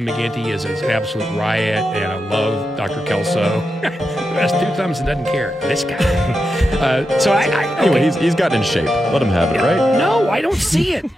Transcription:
0.08 D3 F4
0.44 A4
0.65 A#4
0.83 C5
1.20 E3 B4
1.58 A4
1.76 F#4
1.95 G#4
2.32 C#3 A4
2.89 D3
3.07 E3 A#4
3.26 F3
3.43 E3 A4
4.00 D3
4.17 E3 G4
4.36 F3
4.53 D3 F4
5.25 C5
5.61 C#3 A#4
5.98 F3 A4
6.17 F4
6.34 E3 G4
6.53 A#4
6.72 D3 A4
7.09 C3 A#4
7.19 A4
7.28 G4
7.36 A4
7.45 D3 A#4
7.63 G4
7.81 F3 A4
8.16 E3
8.50 D3 G4
8.68 A#4
8.87 A#2 D5
9.04 A2
9.22 G2
9.41 A2 F5
9.58 A#2 E5
9.78 C3
9.94 D3 F5

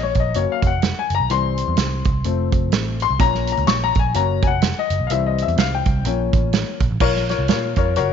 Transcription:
Already playing: A#1 F3 A#3 C#4
0.03 C#5
0.15 A#1, kick, closed hi-hat
0.20 D#5
0.34 F#1 F#3 A#3 C#4 C#5, closed hi-hat
0.52 F5
0.62 F1, kick, closed hi-hat
0.67 F#5
0.82 snare, closed hi-hat
0.99 G#5
1.10 F#1, closed hi-hat
1.15 A#5
1.20 B1
1.30 C2 E3 G3 C4 C6, closed hi-hat
1.58 closed hi-hat
1.68 E2
1.77 C2, snare, closed hi-hat
2.05 C2, kick, closed hi-hat
2.24 F1 F3 A3 C4, closed hi-hat
2.52 F1, kick, closed hi-hat
2.72 A1, snare, closed hi-hat
3.00 C6, closed hi-hat
3.10 C2
3.19 A#1 F3 A#3 C#4 A#5, kick, closed hi-hat
3.34 snare
3.47 closed hi-hat
3.52 A#5
3.57 C#2, closed hi-hat
3.67 A#1 C#6, snare, closed hi-hat
3.84 A#5
3.95 A#1, kick, closed hi-hat
3.99 G#5
4.14 F#1 F#3 A#3 C#4 A#5, closed hi-hat
4.42 F1 G#5, kick, closed hi-hat
4.47 F#5
4.62 snare, closed hi-hat
4.79 D#5
4.90 F#1, closed hi-hat
5.00 B1
5.07 C2 E3 G3 F5, closed hi-hat
5.11 C4 E5
5.26 D#5
5.38 closed hi-hat
5.42 E5
5.48 E2, closed hi-hat
5.57 C2 F5, snare, closed hi-hat
5.75 G5
5.85 C2, kick, closed hi-hat
6.05 A#1 F3 A#3 C#4, closed hi-hat
6.33 A1, kick, closed hi-hat
6.53 snare, closed hi-hat
6.80 A#1, kick, closed hi-hat
6.91 A1
7.00 A#1 F4 A#4 C#5, kick, crash
7.16 snare
7.29 F4 A#4 C#5, snare, closed hi-hat
7.39 C2
7.48 A#2 F4 A#4 C#5, snare, closed hi-hat
7.76 F2 F4 A#4 C#5, kick, closed hi-hat
7.96 F#1 F#4 A#4 C#5, closed hi-hat

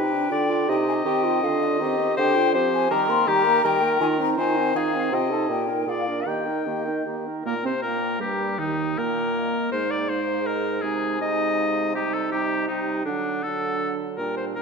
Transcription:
Already playing: C3 D#4 G4 B4 G5
0.13 D4
0.30 D3 D4 F4 D5
0.48 F4
0.68 C3 D#4 G4 D#5 G5
0.87 G#5
1.05 D#3 C4 G4 G5
1.24 F4
1.43 D3 D4 F4 F5
1.62 D5
1.80 D#3 C4 G4 D#5
1.99 C4
2.17 D3 D4 G4 C5 G5
2.35 F4
2.54 F3 C4 G4 C5
2.73 G#5
2.90 D#3 G3 G4 A#4 A#5
3.08 A#3 A#4 C6
3.26 D#3 G3 G4 A#5
3.44 A#3 A#4
3.63 D#3 G3 G4 A#4 G5
3.82 A#3 A#4
3.99 D#3 D#4 F4 G#5
4.18 C4 D#4 A#5
4.37 D#3 D#4 F4 C5 G#5
4.55 C4 D#4
4.74 D#3 D#4 F4 G#4 F5
4.93 C4 D#4
5.11 C3 C4 F4 D#5 G5
5.30 D#4 A4 A5
5.48 A#2 A#3 G4 G5
5.68 D#4 A#4
5.87 A#2 F4 G#4 D5 F5
6.07 D4 A#4
6.26 D#3 A#3 G4 D#5 G5
6.46 D#4 A#4
6.65 D#3 A#3 G4
6.85 D#4 A#4
7.05 D#3 A#3 G4
7.26 D#4 A#4
7.46 A#2 A#3 A#4
7.63 C3 C4 C5
7.82 A#2 A#3 A#4 G5
8.19 G2 G3 G4 A#5
8.58 D#2 D#3 D#4 G5
8.98 A#2 A#3 A#4
9.37 D#5
9.72 G#2 G#3 D#4 C5 F5
9.91 D5
10.08 G#3 D#4 C5
10.46 A#4 D#5
10.82 C3 G#3 D#4 G#4 G#5
11.21 G#3 D#4 D#5
11.59 F5
11.95 G3 D#4 G4 D#5
12.14 A4
12.32 G3 D#4 G4
12.68 G3 D#4 G5
13.05 D3 F#3 D4 F#5
13.43 F#3 D4 A4
14.17 A#2 G3 D4 A#4 G5
14.37 C5
14.55 G3 D4 A#4 G5

